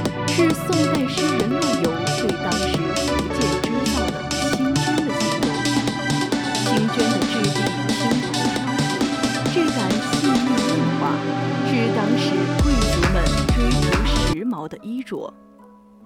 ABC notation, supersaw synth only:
X:1
M:4/4
L:1/16
Q:1/4=134
K:D
V:1 name="Supersaw synth"
[DB]2 z [ce]2 z [ce]3 z [Fd]2 z [ce]2 z | [df]3 z [df]3 z [ce]2 z [Bd]2 [Ac]2 z | [Ac]2 z [df]2 z [df]3 z [fa]2 z [db]2 z | [gb]3 z [gb]3 z [fa]2 z [Bg]2 [df]2 z |
[df]2 z [gb]2 z [gb]3 z [fa]2 z [gb]2 z | [eg]3 z [eg]3 z [df]2 z [Ge]2 [Bd]2 z | z16 | [ce]3 z [ce]3 z [Fd]2 z [Ac]2 [DB]2 z |]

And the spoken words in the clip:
是宋代诗人陆游对当时福建织造的青绢的形容。青绢的质地轻薄漂浮，质感细腻嫩滑，是当时贵族们追逐时髦的衣着。